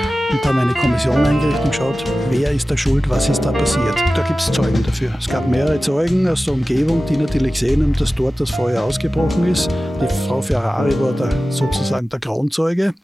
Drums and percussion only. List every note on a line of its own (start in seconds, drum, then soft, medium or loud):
0.03 ride medium
0.29 snare soft
0.44 hi-hat pedal medium
0.44 ride medium
0.70 ride soft
0.84 ride medium
1.10 snare soft
1.25 hi-hat pedal medium
1.25 ride medium
1.39 snare soft
1.51 snare soft
1.51 ride soft
1.66 ride medium
1.92 snare soft
2.06 hi-hat pedal medium
2.06 ride medium
2.20 snare soft
2.32 snare soft
2.32 ride soft
2.46 ride medium
2.72 kick soft
2.86 hi-hat pedal medium
2.86 ride medium
3.13 snare soft
3.13 ride soft
3.27 ride medium
3.66 hi-hat pedal medium
3.66 ride medium
3.92 ride soft
4.07 ride medium
4.47 hi-hat pedal medium
4.61 snare medium
4.74 snare medium
4.87 kick medium
4.87 crash medium
5.28 hi-hat pedal medium
5.28 ride medium
5.53 kick soft
5.53 ride soft
5.67 ride medium
6.07 hi-hat pedal medium
6.07 ride medium
6.48 ride medium
6.62 snare soft
6.75 snare soft
6.88 hi-hat pedal medium
6.88 ride medium
7.14 ride soft
7.28 ride medium
7.68 hi-hat pedal medium
7.68 ride medium
7.95 ride soft
8.09 ride medium
8.49 hi-hat pedal soft
8.49 ride medium
8.76 snare medium
8.76 ride soft
8.90 ride medium
9.30 hi-hat pedal medium
9.30 ride medium
9.56 kick soft
9.56 ride soft
9.70 ride medium
9.96 kick soft
10.09 hi-hat pedal medium
10.09 ride medium
10.51 ride medium
10.91 hi-hat pedal medium
10.91 ride medium
11.31 ride medium
11.72 hi-hat pedal medium
11.72 ride medium